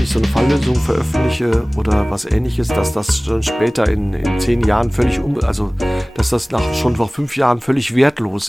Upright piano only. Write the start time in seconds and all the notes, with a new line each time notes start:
0.17 A#4 C#5
0.35 C#4 F#4 A#4 C#5
1.13 D#4 F#4 A#4 D#5
1.91 D#4 F#4 A#4 D#5
2.69 D#4 F#4 A#4 D#5
3.46 D#4 F#4 A#4 D#5
4.24 C#4 F#4 A#4 C#5
5.02 C#4 F#4 A#4 C#5
5.80 C#4 F#4 A#4 C#5
6.58 D#4 F#4 A#4 D#5